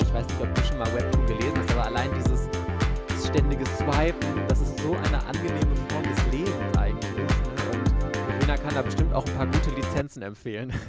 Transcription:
0.01 F1 F3 C4 E4 G4 A4, kick, closed hi-hat, sub drop
0.29 F2, open hi-hat
0.43 F2 C4 E4 G4 D5
0.57 F1 D5, kick, clap, closed hi-hat
0.72 closed hi-hat
0.85 F2 C4 E4 G4 A4, open hi-hat
0.99 F2, closed hi-hat
1.12 F1 C5, kick, closed hi-hat
1.28 closed hi-hat
1.41 F2 C4 E4 G4 A4, finger snap, open hi-hat
1.55 F2, finger snap
1.69 F1 C5, kick, clap, closed hi-hat
1.84 C4 E4 G4 D5, closed hi-hat
1.97 F2, open hi-hat
2.11 F2
2.25 F1 C4 E4 G4 A4, kick, closed hi-hat
2.53 F2, open hi-hat
2.68 F2 C4 E4 G4 D5
2.82 F1, kick, clap, closed hi-hat
2.96 closed hi-hat
3.09 F2 C4 E4 G4 A4, clap, open hi-hat
3.24 F2, closed hi-hat
3.38 F1, kick, closed hi-hat
3.52 closed hi-hat
3.66 F2 C4 E4 G4 A4, finger snap, open hi-hat
3.80 F2
3.94 F1, kick, clap, closed hi-hat
4.08 C4 D4 F4 D5, closed hi-hat
4.21 G2 G3 F4 C5, finger snap, open hi-hat
4.36 G2
4.50 G1 C4 D4 F4 A4, kick, closed hi-hat
4.78 G2, open hi-hat
4.92 G2 C4 D4 F4 D5
5.06 G1, kick, clap, closed hi-hat
5.21 closed hi-hat
5.34 G2 C4 D4 F4 A4, open hi-hat
5.48 G2, closed hi-hat
5.62 G1, kick, closed hi-hat
5.76 closed hi-hat
5.90 G2 C4 D4 F4 A4, finger snap, open hi-hat
6.04 G2, finger snap
6.18 G1, kick, clap, closed hi-hat
6.33 C4 D4 F4 D5, closed hi-hat
6.46 G2, open hi-hat
6.60 G2
6.74 G1 C4 D4 F4 A4, kick, closed hi-hat
7.02 G2, open hi-hat
7.17 G2 C4 D4 F4 D5
7.30 G1, kick, clap, closed hi-hat
7.45 closed hi-hat
7.58 G2 C4 D4 F4 A4, clap, open hi-hat
7.73 G2, closed hi-hat
7.86 G1, kick, closed hi-hat
8.01 closed hi-hat
8.14 G2 C4 D4 F4 A4, finger snap, open hi-hat
8.29 G2
8.42 G1, kick, clap, closed hi-hat
8.56 C4 D4 F4 D5, closed hi-hat
8.70 G2, finger snap, open hi-hat
8.85 G2
8.98 F1 F3 C4 E4 G4 A4, kick, closed hi-hat
9.26 F2, open hi-hat
9.41 F2 C4 E4 G4 D5
9.54 F1 C5, kick, clap, closed hi-hat
9.69 closed hi-hat
9.82 F2 C4 E4 G4 A4, open hi-hat
9.97 F2, closed hi-hat

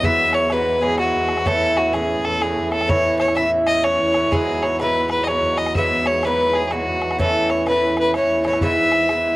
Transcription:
Already playing: E2
0.03 G#2 F#3 B3 E4 E5, bodhran
0.33 C#5, bodhran
0.50 G#2 F#3 B3 E4 B4, bodhran
0.81 G#2 F#3 B3 E4 G#4
0.98 G#2 F#3 B3 E4 F#4, bodhran
1.14 bodhran
1.28 bodhran
1.37 bodhran
1.45 A2 E3 C#4 E4 A4, bodhran
1.77 F#4, bodhran
1.93 A2 E3 C#4 E4 G#4, bodhran
2.25 A4, bodhran
2.41 A2 E3 C#4 E4 G#4, bodhran
2.57 bodhran
2.72 A4, bodhran
2.81 bodhran
2.88 A2 E3 C#4 E4 C#5, bodhran
3.19 C#5, bodhran
3.28 bodhran
3.35 A2 E3 C#4 E4 E5, bodhran
3.67 D#5, bodhran
3.83 A2 E3 C#4 E4 C#5, bodhran
3.99 bodhran
4.13 A2 E3 C#4 E4, bodhran
4.31 E2 G#2 F#3 B3 E4 G#4, bodhran
4.63 C#5, bodhran
4.79 G#2 F#3 B3 E4 B4, bodhran
5.10 B4, bodhran
5.24 G#2 D#5, bodhran
5.28 F#3 B3 E4 C#5
5.42 bodhran
5.58 D#5, bodhran
5.66 bodhran
5.75 G#2 F#3 B3 E4 E5, bodhran
6.06 C#5, bodhran
6.23 G#2 F#3 B3 E4 B4, bodhran
6.53 G#4, bodhran
6.67 G#2 G#4, bodhran
6.72 F#3 B3 E4 F#4
6.86 bodhran
7.02 bodhran
7.11 bodhran
7.19 A2 E3 C#4 E4 A4, bodhran
7.50 C#5, bodhran
7.66 A2 E3 C#4 E4 B4, bodhran
7.97 B4, bodhran
8.14 A2 E3 C#4 C#5, bodhran
8.18 E4
8.44 A2 E3 C#4 E4 C#5, bodhran
8.53 bodhran
8.61 G#2 E3 B3 E4 E5, bodhran
8.92 bodhran
9.09 G#2 E3 B3 E4, bodhran

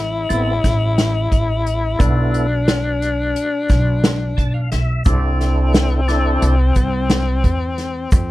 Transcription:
Already playing: A1 E4
0.29 A1 B3 C4 A4, closed hi-hat
0.64 A1, kick, snare, closed hi-hat, shaker
0.98 snare, closed hi-hat
1.32 A1, kick, closed hi-hat
1.66 closed hi-hat
1.99 B1 B3 D4 E4 A4, kick, closed hi-hat, shaker
2.34 closed hi-hat
2.68 snare, closed hi-hat, shaker
3.02 closed hi-hat
3.36 closed hi-hat
3.69 B1, kick, snare, closed hi-hat, shaker
4.04 snare, closed hi-hat
4.37 B1 A5, kick, closed hi-hat
4.54 F5
4.72 B1 E5, snare, closed hi-hat
5.05 C2 C4 D4 E4 A4, kick, closed hi-hat, shaker
5.41 snare, closed hi-hat
5.73 snare, closed hi-hat, shaker
6.08 D4 E4 A4, snare, closed hi-hat
6.42 C2, closed hi-hat
6.75 C2, kick, closed hi-hat, shaker
7.10 snare, closed hi-hat
7.44 E2, kick, closed hi-hat
7.78 snare, closed hi-hat
8.12 F2 C4, kick, closed hi-hat, shaker

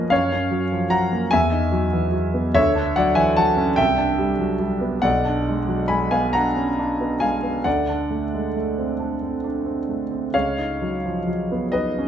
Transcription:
Already playing: D#3 F3 A#3 B3 C#4 A#4 B4 C#5 D#5
0.10 F#2 C#5 F5
0.32 C#4
0.51 F#3
0.72 F3
0.90 F#3 F#5 A#5
1.12 A#3
1.31 E2 E5 G#5
1.51 D#4
1.72 F#3
1.93 E3
2.12 F#3
2.34 B3
2.54 D2 C#5 E5
2.75 D4
2.96 F#3 D5 F#5
3.15 E3 E5 G#5
3.37 F#3 F#5 A5
3.57 C#4
3.76 C2 E5 G5
3.98 D4
4.18 G3
4.39 F#3
4.60 G3
4.81 B3
5.02 B1 D5 F#5
5.25 D4
5.48 G#3
5.68 F#3
5.88 G#3 G#5 B5
6.11 B3 F5 G#5
6.33 D4 F#5 A#5
6.57 C#4
6.79 D4
7.01 B3
7.20 G#3 F5 G#5
7.43 B3
7.64 D2 D5 F#5
7.89 D4
8.10 A3
8.34 G#3
8.56 A3
8.78 C4
8.99 D4
9.23 C4
9.44 D4
9.66 C4
9.89 A3
10.11 C4
10.34 C#2 C#5 F5
10.58 D#4
10.82 F#3
11.05 F3
11.27 F#3
11.52 B3
11.72 D#4 B4 D#5
11.98 C#4

